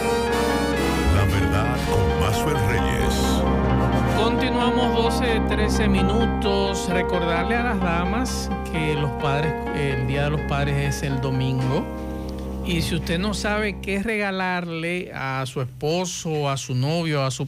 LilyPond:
<<
  \new Staff \with { instrumentName = "Harp" } { \time 5/4 \key c \phrygian \tempo 4 = 131 bes8 aes'8 des'8 aes'8 des'8 aes'8 des'8 aes'8 bes8 g'8 | bes8 g'8 c'8 g'8 c'8 g'8 c'8 g'8 bes8 g'8 | bes8 g'8 c'8 g'8 c'8 g'8 c'8 g'8 bes8 g'8 | bes8 g'8 c'8 g'8 c'8 g'8 c'8 g'8 bes8 g'8 |
bes8 aes'8 des'8 aes'8 des'8 aes'8 des'8 aes'8 bes8 g'8 | <c' ees' g' c''>1~ <c' ees' g' c''>4 | }
  \new Staff \with { instrumentName = "String section" } { \clef bass \time 5/4 \key c \phrygian << { <aes des'>1~ <aes des'>4 | <bes ees'>1~ <bes ees'>4~ | <bes ees'>1~ <bes ees'>4 | r1 r4 |
r1 r4 | r1 r4 | } \\ { ees1~ ees4 | c1~ c4 | c1~ c4 | r1 r4 |
r1 r4 | r1 r4 | } >> }
  \new Staff \with { instrumentName = "Double bass" } { \clef bass \time 5/4 \key c \phrygian c,1~ c,4 | c,1~ c,4 | c,1~ c,4 | c,1~ c,4 |
c,1~ c,4 | c,1~ c,4 | }
>>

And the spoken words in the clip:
La verdad con Mazuel Reyes. Continuamos 12, 13 minutos. Recordarle a las damas que los padres, el Día de los Padres es el domingo. Y si usted no sabe qué regalarle a su esposo, a su novio, a su